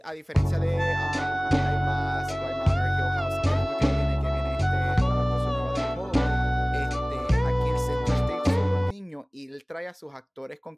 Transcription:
0.35 fingered electric bass F#1, tonewheel organ C#4 E4 F#4 A4, kick, closed hi-hat
0.79 harmonica A5
1.13 snare, closed hi-hat
1.18 harmonica F#5
1.51 fingered electric bass F#1, snare, closed hi-hat
2.29 harmonica E5, closed hi-hat
2.66 fingered electric bass F#1, harmonica F#5, kick, closed hi-hat
3.22 harmonica E5
3.43 fingered electric bass F#1, harmonica E5, snare, closed hi-hat
3.81 fingered electric bass C#2, snare, closed hi-hat
4.23 harmonica E5
4.59 fingered electric bass F#1, harmonica F#5, closed hi-hat
4.97 fingered electric bass B1, tonewheel organ B3 D4 F#4 A4, kick, closed hi-hat
5.02 harmonica D5
5.51 harmonica C#5
5.75 harmonica E5, snare, closed hi-hat
6.13 fingered electric bass B1, harmonica B4 D5 F#5, snare, closed hi-hat
6.91 harmonica D5, closed hi-hat
7.29 fingered electric bass B1, harmonica B4, kick, closed hi-hat
8.06 fingered electric bass B1, harmonica D5, snare, closed hi-hat
8.45 fingered electric bass F#2, harmonica B4, snare, closed hi-hat

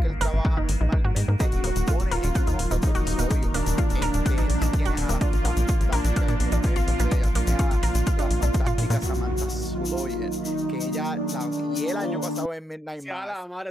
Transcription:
Already playing: synth drone D#3 A#3
0.09 analog synth bass G#1
0.21 analog synth bass G#1, synth arpeggio sound A#4, open hi-hat
0.33 analog synth bass G#1
0.45 synth arpeggio sound F#5, kick
0.57 analog synth bass F#1, synth arpeggio sound D#4
0.69 analog synth bass G#1, open hi-hat
0.81 analog synth bass A#1, synth arpeggio sound D#4
0.92 kick
1.04 analog synth bass G#2, synth arpeggio sound F#4
1.16 analog synth bass G#2, open hi-hat
1.28 analog synth bass G#2, synth arpeggio sound A#3
1.40 analog synth pad D#3 F#3 A#3 A#4, synth arpeggio sound D#4, supersaw synth F#4, kick, closed hi-hat, shaker
1.52 analog synth bass D#1, closed hi-hat, shaker
1.64 analog synth bass D#1, synth arpeggio sound A#3, open hi-hat
1.76 analog synth bass D#1, closed hi-hat, shaker
1.87 synth arpeggio sound F4, kick, closed hi-hat, shaker
2.00 analog synth bass D#1, closed hi-hat, shaker
2.11 analog synth bass D#1, supersaw synth F4, synth arpeggio sound A#4, open hi-hat
2.24 analog synth bass D#1, closed hi-hat, shaker
2.35 synth arpeggio sound F#5, kick, closed hi-hat, shaker
2.47 analog synth bass D#2, synth arpeggio sound D#4, closed hi-hat, shaker
2.59 analog synth bass D#1, open hi-hat
2.71 analog synth bass D#1, synth arpeggio sound D#4, closed hi-hat, shaker
2.82 supersaw synth D#4, kick, open hi-hat, shaker
2.95 analog synth bass D#1, synth arpeggio sound F#4, closed hi-hat, shaker
3.07 analog synth bass D#1, open hi-hat
3.19 analog synth bass D#1, synth arpeggio sound A#3, closed hi-hat, shaker
3.30 synth arpeggio sound D#4, kick, closed hi-hat, shaker
3.43 analog synth bass D#1, closed hi-hat, shaker
3.54 analog synth bass D#1, synth arpeggio sound A#3, supersaw synth D4, open hi-hat
3.66 analog synth bass D#1, closed hi-hat, shaker
3.78 synth arpeggio sound F4, kick, closed hi-hat, shaker
3.90 analog synth bass D#1, closed hi-hat, shaker
4.02 analog synth bass D#1, synth arpeggio sound A#4, open hi-hat
4.14 analog synth bass D#1, closed hi-hat, shaker
4.26 synth arpeggio sound F#5, kick, closed hi-hat, shaker
4.38 analog synth bass A#1, synth arpeggio sound D#4, closed hi-hat, shaker
4.50 analog synth bass A#1, open hi-hat
4.62 analog synth bass A#1, synth arpeggio sound D#4, closed hi-hat, shaker
4.73 kick, closed hi-hat, shaker
4.85 analog synth bass D#1, synth arpeggio sound F#4, closed hi-hat, shaker
4.97 analog synth bass D#1, open hi-hat
5.09 analog synth bass D#1, synth arpeggio sound A#3, closed hi-hat, shaker
5.21 analog synth pad F3 D4 F4, synth arpeggio sound D4, supersaw synth F4, kick, closed hi-hat, shaker
5.33 analog synth bass A#1, closed hi-hat, shaker
5.45 analog synth bass A#1, synth arpeggio sound A#3, open hi-hat
5.57 analog synth bass A#1, closed hi-hat, shaker
5.68 synth arpeggio sound F4, kick, closed hi-hat, shaker
5.80 analog synth bass A#1, closed hi-hat, shaker
5.92 analog synth bass A#1, supersaw synth D4, synth arpeggio sound A#4, open hi-hat
6.04 analog synth bass A#1, closed hi-hat, shaker
6.16 synth arpeggio sound F5, kick, closed hi-hat, shaker
6.28 analog synth bass A#2, synth arpeggio sound D4, closed hi-hat, shaker
6.40 analog synth bass A#1, open hi-hat
6.52 analog synth bass A#1, synth arpeggio sound D4, closed hi-hat, shaker
6.63 supersaw synth F4, kick, open hi-hat, shaker
6.76 analog synth bass A#1, synth arpeggio sound F4, closed hi-hat, shaker
6.88 analog synth bass A#1, open hi-hat
7.00 analog synth bass A#1, synth arpeggio sound A#3, closed hi-hat, shaker
7.11 synth arpeggio sound D4, kick, closed hi-hat, shaker
7.23 analog synth bass A#1, closed hi-hat, shaker
7.35 analog synth bass A#1, synth arpeggio sound A#3, supersaw synth F4, open hi-hat
7.47 analog synth bass A#1, closed hi-hat, shaker
7.59 synth arpeggio sound F4, kick, closed hi-hat, shaker
7.71 analog synth bass A#1, closed hi-hat, shaker
7.83 analog synth bass A#1, synth arpeggio sound A#4, open hi-hat
7.95 analog synth bass A#1, closed hi-hat, shaker
8.07 synth arpeggio sound F5, kick, closed hi-hat, shaker
8.19 analog synth bass G#1, synth arpeggio sound D4, closed hi-hat, shaker
8.30 analog synth bass A#1, open hi-hat
8.42 analog synth bass B1, synth arpeggio sound D4, closed hi-hat, shaker
8.54 kick, closed hi-hat, shaker
8.66 analog synth bass A#2, synth arpeggio sound F4, closed hi-hat, shaker
8.78 analog synth bass A#2, open hi-hat
8.90 analog synth bass A#2, synth arpeggio sound A#3, open hi-hat, shaker
9.02 synth drone D#3 A#3, analog synth pad D#3 F#3 A#3 D#4, supersaw synth F#4, impact, shaker
9.14 shaker
9.26 closed hi-hat
9.38 shaker
9.50 closed hi-hat, shaker
9.62 closed hi-hat, shaker
9.73 supersaw synth F4
9.85 shaker
9.97 shaker
10.09 shaker
10.21 closed hi-hat
10.32 shaker
10.45 supersaw synth D#4, closed hi-hat, shaker
10.57 shaker
10.69 closed hi-hat
10.81 closed hi-hat, shaker
10.92 analog synth pad G#4, closed hi-hat, shaker
11.05 closed hi-hat, shaker
11.16 supersaw synth D4, closed hi-hat
11.29 shaker
11.40 closed hi-hat, shaker
11.52 closed hi-hat, shaker
11.64 closed hi-hat
11.76 shaker
11.88 closed hi-hat, shaker
12.00 closed hi-hat, shaker
12.11 closed hi-hat
12.23 closed hi-hat, shaker
12.35 closed hi-hat, shaker

